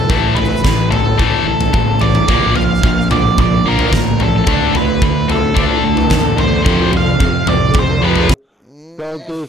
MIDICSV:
0, 0, Header, 1, 6, 480
1, 0, Start_track
1, 0, Tempo, 545951
1, 93, Time_signature, 4, 2, 24, 8
1, 7332, End_track
2, 0, Start_track
2, 0, Title_t, "Lead electric guitar"
2, 0, Program_c, 0, 29
2, 0, Note_on_c, 0, 69, 85
2, 307, Note_off_c, 0, 69, 0
2, 310, Note_on_c, 0, 71, 89
2, 792, Note_off_c, 0, 71, 0
2, 796, Note_on_c, 0, 69, 76
2, 1765, Note_on_c, 0, 74, 77
2, 1794, Note_off_c, 0, 69, 0
2, 2248, Note_off_c, 0, 74, 0
2, 2252, Note_on_c, 0, 77, 96
2, 2699, Note_off_c, 0, 77, 0
2, 2738, Note_on_c, 0, 74, 71
2, 2983, Note_off_c, 0, 74, 0
2, 2997, Note_on_c, 0, 74, 85
2, 3232, Note_off_c, 0, 74, 0
2, 3237, Note_on_c, 0, 70, 79
2, 3713, Note_off_c, 0, 70, 0
2, 3717, Note_on_c, 0, 69, 82
2, 4191, Note_off_c, 0, 69, 0
2, 4194, Note_on_c, 0, 71, 81
2, 4668, Note_off_c, 0, 71, 0
2, 4671, Note_on_c, 0, 69, 73
2, 5623, Note_off_c, 0, 69, 0
2, 5627, Note_on_c, 0, 72, 76
2, 6067, Note_off_c, 0, 72, 0
2, 6126, Note_on_c, 0, 77, 91
2, 6584, Note_off_c, 0, 77, 0
2, 6587, Note_on_c, 0, 74, 79
2, 6828, Note_off_c, 0, 74, 0
2, 6851, Note_on_c, 0, 72, 89
2, 7067, Note_off_c, 0, 72, 0
2, 7071, Note_on_c, 0, 71, 78
2, 7332, Note_off_c, 0, 71, 0
2, 7332, End_track
3, 0, Start_track
3, 0, Title_t, "Clean electric guitar"
3, 0, Program_c, 1, 27
3, 0, Note_on_c, 1, 53, 61
3, 0, Note_on_c, 1, 57, 63
3, 0, Note_on_c, 1, 60, 58
3, 89, Note_off_c, 1, 53, 0
3, 91, Note_on_c, 1, 45, 66
3, 92, Note_off_c, 1, 60, 0
3, 97, Note_off_c, 1, 57, 0
3, 330, Note_on_c, 1, 64, 64
3, 571, Note_on_c, 1, 57, 66
3, 817, Note_on_c, 1, 61, 62
3, 1064, Note_on_c, 1, 52, 60
3, 1287, Note_off_c, 1, 57, 0
3, 1293, Note_off_c, 1, 45, 0
3, 1298, Note_on_c, 1, 57, 68
3, 1532, Note_off_c, 1, 64, 0
3, 1538, Note_off_c, 1, 52, 0
3, 1548, Note_on_c, 1, 52, 67
3, 1767, Note_off_c, 1, 61, 0
3, 1777, Note_on_c, 1, 61, 56
3, 2016, Note_off_c, 1, 57, 0
3, 2016, Note_off_c, 1, 61, 0
3, 2018, Note_on_c, 1, 46, 64
3, 2021, Note_off_c, 1, 52, 0
3, 2262, Note_on_c, 1, 65, 70
3, 2496, Note_on_c, 1, 58, 69
3, 2736, Note_on_c, 1, 62, 59
3, 2969, Note_on_c, 1, 50, 72
3, 3202, Note_off_c, 1, 58, 0
3, 3212, Note_on_c, 1, 58, 63
3, 3216, Note_off_c, 1, 46, 0
3, 3438, Note_off_c, 1, 50, 0
3, 3449, Note_on_c, 1, 50, 64
3, 3678, Note_off_c, 1, 62, 0
3, 3689, Note_on_c, 1, 62, 61
3, 3914, Note_off_c, 1, 50, 0
3, 3925, Note_on_c, 1, 50, 73
3, 3931, Note_off_c, 1, 62, 0
3, 3933, Note_off_c, 1, 58, 0
3, 4164, Note_off_c, 1, 65, 0
3, 4167, Note_on_c, 1, 65, 74
3, 4414, Note_on_c, 1, 57, 69
3, 4650, Note_on_c, 1, 62, 70
3, 4884, Note_off_c, 1, 50, 0
3, 4894, Note_on_c, 1, 50, 72
3, 5135, Note_off_c, 1, 57, 0
3, 5138, Note_on_c, 1, 57, 65
3, 5364, Note_off_c, 1, 50, 0
3, 5371, Note_off_c, 1, 65, 0
3, 5374, Note_on_c, 1, 50, 72
3, 5605, Note_off_c, 1, 62, 0
3, 5616, Note_on_c, 1, 62, 59
3, 5854, Note_off_c, 1, 50, 0
3, 5855, Note_off_c, 1, 62, 0
3, 5856, Note_on_c, 1, 41, 68
3, 6095, Note_on_c, 1, 65, 78
3, 6328, Note_off_c, 1, 57, 0
3, 6332, Note_on_c, 1, 57, 68
3, 6576, Note_on_c, 1, 60, 64
3, 6816, Note_on_c, 1, 53, 64
3, 7041, Note_off_c, 1, 57, 0
3, 7051, Note_on_c, 1, 57, 62
3, 7056, Note_off_c, 1, 41, 0
3, 7276, Note_off_c, 1, 53, 0
3, 7287, Note_on_c, 1, 53, 64
3, 7295, Note_off_c, 1, 65, 0
3, 7332, Note_off_c, 1, 53, 0
3, 7332, Note_off_c, 1, 57, 0
3, 7332, Note_off_c, 1, 60, 0
3, 7332, End_track
4, 0, Start_track
4, 0, Title_t, "Distorted electric guitar"
4, 0, Program_c, 2, 30
4, 86, Note_on_c, 2, 45, 90
4, 87, Note_on_c, 2, 52, 82
4, 88, Note_on_c, 2, 57, 97
4, 315, Note_off_c, 2, 45, 0
4, 316, Note_off_c, 2, 52, 0
4, 316, Note_off_c, 2, 57, 0
4, 324, Note_on_c, 2, 45, 67
4, 329, Note_on_c, 2, 52, 69
4, 545, Note_off_c, 2, 45, 0
4, 547, Note_off_c, 2, 52, 0
4, 563, Note_on_c, 2, 45, 66
4, 569, Note_on_c, 2, 52, 80
4, 784, Note_off_c, 2, 45, 0
4, 787, Note_off_c, 2, 52, 0
4, 796, Note_on_c, 2, 45, 59
4, 800, Note_on_c, 2, 52, 66
4, 1021, Note_off_c, 2, 45, 0
4, 1023, Note_off_c, 2, 52, 0
4, 1035, Note_on_c, 2, 45, 71
4, 1044, Note_on_c, 2, 52, 83
4, 1045, Note_on_c, 2, 57, 93
4, 1270, Note_off_c, 2, 45, 0
4, 1274, Note_off_c, 2, 52, 0
4, 1275, Note_off_c, 2, 57, 0
4, 1287, Note_on_c, 2, 45, 70
4, 1288, Note_on_c, 2, 52, 69
4, 1507, Note_off_c, 2, 45, 0
4, 1507, Note_off_c, 2, 52, 0
4, 1523, Note_on_c, 2, 45, 59
4, 1527, Note_on_c, 2, 52, 74
4, 1745, Note_off_c, 2, 45, 0
4, 1747, Note_off_c, 2, 52, 0
4, 1770, Note_on_c, 2, 52, 75
4, 1771, Note_on_c, 2, 45, 74
4, 1988, Note_off_c, 2, 52, 0
4, 1989, Note_off_c, 2, 45, 0
4, 2006, Note_on_c, 2, 46, 83
4, 2015, Note_on_c, 2, 53, 88
4, 2017, Note_on_c, 2, 58, 101
4, 2236, Note_off_c, 2, 46, 0
4, 2240, Note_off_c, 2, 53, 0
4, 2241, Note_off_c, 2, 58, 0
4, 2248, Note_on_c, 2, 46, 70
4, 2254, Note_on_c, 2, 53, 73
4, 2467, Note_off_c, 2, 46, 0
4, 2470, Note_off_c, 2, 53, 0
4, 2495, Note_on_c, 2, 46, 67
4, 2496, Note_on_c, 2, 53, 77
4, 2711, Note_off_c, 2, 46, 0
4, 2711, Note_off_c, 2, 53, 0
4, 2733, Note_on_c, 2, 46, 59
4, 2739, Note_on_c, 2, 53, 73
4, 2949, Note_off_c, 2, 46, 0
4, 2953, Note_off_c, 2, 53, 0
4, 2975, Note_on_c, 2, 46, 69
4, 2982, Note_on_c, 2, 53, 71
4, 3191, Note_off_c, 2, 46, 0
4, 3194, Note_off_c, 2, 53, 0
4, 3217, Note_on_c, 2, 46, 88
4, 3220, Note_on_c, 2, 53, 82
4, 3223, Note_on_c, 2, 58, 92
4, 3436, Note_off_c, 2, 46, 0
4, 3442, Note_off_c, 2, 53, 0
4, 3444, Note_off_c, 2, 58, 0
4, 3447, Note_on_c, 2, 46, 63
4, 3455, Note_on_c, 2, 53, 83
4, 3667, Note_off_c, 2, 46, 0
4, 3671, Note_off_c, 2, 53, 0
4, 3692, Note_on_c, 2, 46, 67
4, 3696, Note_on_c, 2, 53, 78
4, 3909, Note_off_c, 2, 46, 0
4, 3911, Note_off_c, 2, 53, 0
4, 3931, Note_on_c, 2, 50, 91
4, 3935, Note_on_c, 2, 57, 78
4, 3939, Note_on_c, 2, 62, 99
4, 4154, Note_off_c, 2, 50, 0
4, 4160, Note_off_c, 2, 57, 0
4, 4162, Note_off_c, 2, 62, 0
4, 4165, Note_on_c, 2, 50, 72
4, 4176, Note_on_c, 2, 57, 69
4, 4385, Note_off_c, 2, 50, 0
4, 4391, Note_off_c, 2, 57, 0
4, 4413, Note_on_c, 2, 50, 67
4, 4421, Note_on_c, 2, 57, 78
4, 4629, Note_off_c, 2, 50, 0
4, 4634, Note_off_c, 2, 57, 0
4, 4646, Note_on_c, 2, 50, 66
4, 4646, Note_on_c, 2, 57, 65
4, 4864, Note_off_c, 2, 50, 0
4, 4866, Note_off_c, 2, 57, 0
4, 4874, Note_on_c, 2, 50, 89
4, 4881, Note_on_c, 2, 57, 85
4, 4883, Note_on_c, 2, 62, 99
4, 5110, Note_off_c, 2, 50, 0
4, 5113, Note_off_c, 2, 57, 0
4, 5114, Note_off_c, 2, 62, 0
4, 5132, Note_on_c, 2, 50, 68
4, 5139, Note_on_c, 2, 57, 73
4, 5349, Note_off_c, 2, 50, 0
4, 5352, Note_off_c, 2, 57, 0
4, 5369, Note_on_c, 2, 50, 72
4, 5375, Note_on_c, 2, 57, 77
4, 5588, Note_off_c, 2, 50, 0
4, 5590, Note_off_c, 2, 57, 0
4, 5605, Note_on_c, 2, 50, 67
4, 5612, Note_on_c, 2, 57, 78
4, 5826, Note_off_c, 2, 50, 0
4, 5829, Note_off_c, 2, 57, 0
4, 5838, Note_on_c, 2, 41, 92
4, 5843, Note_on_c, 2, 48, 100
4, 5848, Note_on_c, 2, 53, 100
4, 6072, Note_off_c, 2, 41, 0
4, 6074, Note_off_c, 2, 48, 0
4, 6077, Note_off_c, 2, 53, 0
4, 6086, Note_on_c, 2, 48, 73
4, 6089, Note_on_c, 2, 41, 62
4, 6307, Note_off_c, 2, 48, 0
4, 6308, Note_off_c, 2, 41, 0
4, 6327, Note_on_c, 2, 41, 65
4, 6331, Note_on_c, 2, 48, 75
4, 6547, Note_off_c, 2, 41, 0
4, 6549, Note_off_c, 2, 48, 0
4, 6570, Note_on_c, 2, 41, 65
4, 6574, Note_on_c, 2, 48, 80
4, 6788, Note_off_c, 2, 41, 0
4, 6790, Note_off_c, 2, 48, 0
4, 6812, Note_on_c, 2, 41, 65
4, 6813, Note_on_c, 2, 48, 69
4, 7030, Note_off_c, 2, 41, 0
4, 7030, Note_off_c, 2, 48, 0
4, 7048, Note_on_c, 2, 41, 89
4, 7056, Note_on_c, 2, 48, 85
4, 7059, Note_on_c, 2, 53, 104
4, 7277, Note_off_c, 2, 41, 0
4, 7281, Note_off_c, 2, 48, 0
4, 7283, Note_off_c, 2, 53, 0
4, 7299, Note_on_c, 2, 41, 69
4, 7302, Note_on_c, 2, 48, 74
4, 7332, Note_off_c, 2, 41, 0
4, 7332, Note_off_c, 2, 48, 0
4, 7332, End_track
5, 0, Start_track
5, 0, Title_t, "Fingered electric bass"
5, 0, Program_c, 3, 33
5, 83, Note_on_c, 3, 33, 95
5, 533, Note_off_c, 3, 33, 0
5, 566, Note_on_c, 3, 33, 77
5, 1015, Note_off_c, 3, 33, 0
5, 1045, Note_on_c, 3, 33, 88
5, 1160, Note_off_c, 3, 33, 0
5, 1284, Note_on_c, 3, 33, 90
5, 1510, Note_off_c, 3, 33, 0
5, 1528, Note_on_c, 3, 33, 77
5, 1976, Note_off_c, 3, 33, 0
5, 2007, Note_on_c, 3, 34, 94
5, 2455, Note_off_c, 3, 34, 0
5, 2488, Note_on_c, 3, 34, 80
5, 2936, Note_off_c, 3, 34, 0
5, 2971, Note_on_c, 3, 34, 94
5, 3194, Note_off_c, 3, 34, 0
5, 3206, Note_on_c, 3, 34, 82
5, 3432, Note_off_c, 3, 34, 0
5, 3449, Note_on_c, 3, 33, 75
5, 3896, Note_off_c, 3, 33, 0
5, 3932, Note_on_c, 3, 38, 103
5, 4378, Note_off_c, 3, 38, 0
5, 4412, Note_on_c, 3, 38, 79
5, 4858, Note_off_c, 3, 38, 0
5, 4892, Note_on_c, 3, 38, 95
5, 5004, Note_off_c, 3, 38, 0
5, 5133, Note_on_c, 3, 38, 93
5, 5355, Note_off_c, 3, 38, 0
5, 5367, Note_on_c, 3, 40, 83
5, 5815, Note_off_c, 3, 40, 0
5, 5855, Note_on_c, 3, 41, 101
5, 6299, Note_off_c, 3, 41, 0
5, 6331, Note_on_c, 3, 41, 81
5, 6778, Note_off_c, 3, 41, 0
5, 6812, Note_on_c, 3, 41, 94
5, 7035, Note_off_c, 3, 41, 0
5, 7057, Note_on_c, 3, 41, 74
5, 7278, Note_off_c, 3, 41, 0
5, 7293, Note_on_c, 3, 34, 83
5, 7332, Note_off_c, 3, 34, 0
5, 7332, End_track
6, 0, Start_track
6, 0, Title_t, "Drums"
6, 85, Note_on_c, 9, 36, 104
6, 85, Note_on_c, 9, 43, 82
6, 172, Note_off_c, 9, 43, 0
6, 173, Note_off_c, 9, 36, 0
6, 322, Note_on_c, 9, 43, 78
6, 322, Note_on_c, 9, 47, 64
6, 410, Note_off_c, 9, 43, 0
6, 410, Note_off_c, 9, 47, 0
6, 567, Note_on_c, 9, 36, 99
6, 575, Note_on_c, 9, 38, 71
6, 655, Note_off_c, 9, 36, 0
6, 663, Note_off_c, 9, 38, 0
6, 810, Note_on_c, 9, 43, 75
6, 810, Note_on_c, 9, 47, 68
6, 898, Note_off_c, 9, 43, 0
6, 898, Note_off_c, 9, 47, 0
6, 1050, Note_on_c, 9, 36, 86
6, 1050, Note_on_c, 9, 43, 67
6, 1138, Note_off_c, 9, 36, 0
6, 1138, Note_off_c, 9, 43, 0
6, 1411, Note_on_c, 9, 43, 78
6, 1499, Note_off_c, 9, 43, 0
6, 1526, Note_on_c, 9, 47, 74
6, 1529, Note_on_c, 9, 36, 90
6, 1614, Note_off_c, 9, 47, 0
6, 1617, Note_off_c, 9, 36, 0
6, 1772, Note_on_c, 9, 43, 75
6, 1860, Note_off_c, 9, 43, 0
6, 1889, Note_on_c, 9, 47, 75
6, 1977, Note_off_c, 9, 47, 0
6, 2006, Note_on_c, 9, 43, 87
6, 2009, Note_on_c, 9, 36, 110
6, 2094, Note_off_c, 9, 43, 0
6, 2097, Note_off_c, 9, 36, 0
6, 2247, Note_on_c, 9, 43, 74
6, 2335, Note_off_c, 9, 43, 0
6, 2492, Note_on_c, 9, 36, 100
6, 2580, Note_off_c, 9, 36, 0
6, 2733, Note_on_c, 9, 43, 69
6, 2733, Note_on_c, 9, 47, 70
6, 2821, Note_off_c, 9, 43, 0
6, 2821, Note_off_c, 9, 47, 0
6, 2973, Note_on_c, 9, 36, 95
6, 2977, Note_on_c, 9, 43, 73
6, 3061, Note_off_c, 9, 36, 0
6, 3065, Note_off_c, 9, 43, 0
6, 3332, Note_on_c, 9, 43, 73
6, 3419, Note_off_c, 9, 43, 0
6, 3451, Note_on_c, 9, 47, 70
6, 3452, Note_on_c, 9, 36, 92
6, 3459, Note_on_c, 9, 38, 73
6, 3539, Note_off_c, 9, 47, 0
6, 3540, Note_off_c, 9, 36, 0
6, 3547, Note_off_c, 9, 38, 0
6, 3692, Note_on_c, 9, 43, 73
6, 3780, Note_off_c, 9, 43, 0
6, 3928, Note_on_c, 9, 43, 78
6, 3931, Note_on_c, 9, 36, 104
6, 4016, Note_off_c, 9, 43, 0
6, 4019, Note_off_c, 9, 36, 0
6, 4175, Note_on_c, 9, 43, 77
6, 4263, Note_off_c, 9, 43, 0
6, 4413, Note_on_c, 9, 36, 94
6, 4500, Note_off_c, 9, 36, 0
6, 4655, Note_on_c, 9, 43, 76
6, 4743, Note_off_c, 9, 43, 0
6, 4894, Note_on_c, 9, 36, 100
6, 4895, Note_on_c, 9, 43, 71
6, 4982, Note_off_c, 9, 36, 0
6, 4983, Note_off_c, 9, 43, 0
6, 5249, Note_on_c, 9, 43, 73
6, 5337, Note_off_c, 9, 43, 0
6, 5363, Note_on_c, 9, 47, 73
6, 5371, Note_on_c, 9, 38, 71
6, 5372, Note_on_c, 9, 36, 103
6, 5451, Note_off_c, 9, 47, 0
6, 5459, Note_off_c, 9, 38, 0
6, 5460, Note_off_c, 9, 36, 0
6, 5613, Note_on_c, 9, 43, 75
6, 5701, Note_off_c, 9, 43, 0
6, 5856, Note_on_c, 9, 36, 116
6, 5856, Note_on_c, 9, 43, 83
6, 5944, Note_off_c, 9, 36, 0
6, 5944, Note_off_c, 9, 43, 0
6, 6093, Note_on_c, 9, 43, 83
6, 6181, Note_off_c, 9, 43, 0
6, 6334, Note_on_c, 9, 36, 99
6, 6422, Note_off_c, 9, 36, 0
6, 6569, Note_on_c, 9, 43, 76
6, 6569, Note_on_c, 9, 47, 66
6, 6657, Note_off_c, 9, 43, 0
6, 6657, Note_off_c, 9, 47, 0
6, 6803, Note_on_c, 9, 43, 76
6, 6811, Note_on_c, 9, 36, 106
6, 6891, Note_off_c, 9, 43, 0
6, 6899, Note_off_c, 9, 36, 0
6, 7170, Note_on_c, 9, 43, 74
6, 7258, Note_off_c, 9, 43, 0
6, 7292, Note_on_c, 9, 47, 72
6, 7293, Note_on_c, 9, 36, 108
6, 7300, Note_on_c, 9, 38, 74
6, 7332, Note_off_c, 9, 36, 0
6, 7332, Note_off_c, 9, 38, 0
6, 7332, Note_off_c, 9, 47, 0
6, 7332, End_track
0, 0, End_of_file